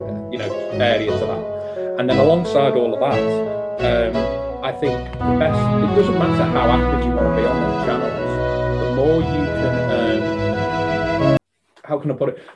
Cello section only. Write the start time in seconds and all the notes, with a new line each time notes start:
0.02 G#2
0.72 G#2
1.07 F#2
2.10 G#2
3.11 A2
3.79 A#2
4.14 B2
4.85 B2
5.20 E3
5.45 B2
5.87 A2
6.20 G#2
6.52 E3
7.17 E3
7.50 E3
7.84 C#3
8.10 B2
8.19 B2
9.21 E3
9.46 B2
9.88 A2
10.21 G#2
10.54 E3
11.20 C#3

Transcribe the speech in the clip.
you know, area to that. And then alongside all of that, um, I think the best, it doesn't matter how active you want to be on them channels, the more you can, um, how can I put it?